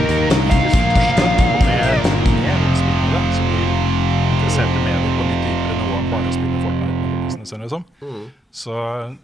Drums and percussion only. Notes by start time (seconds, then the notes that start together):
0.09 closed hi-hat
0.30 snare, closed hi-hat
0.51 kick, closed hi-hat
0.73 kick, closed hi-hat
0.95 kick, closed hi-hat
1.17 snare, closed hi-hat
1.38 kick, closed hi-hat
1.61 kick, closed hi-hat
1.83 closed hi-hat
2.04 snare, closed hi-hat
2.26 kick, closed hi-hat